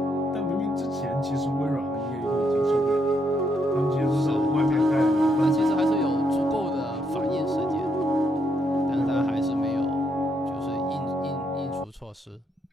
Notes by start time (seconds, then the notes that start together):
Already playing: F#2 C#3 C#4 F#4
2.23 G#4
3.39 F#4
3.48 G#4
3.56 F#4
3.64 G#4
3.72 F#4
3.98 D#4
4.71 F#2 C#3
6.01 C#4
7.07 D#4
7.14 F#4
7.20 D#4
7.29 F#4
7.37 D#4
7.44 F#4
7.53 D#4
7.60 F#4
7.70 D#4
7.79 F#4
7.87 D#4
7.94 F#4
8.02 D#4
8.37 C#4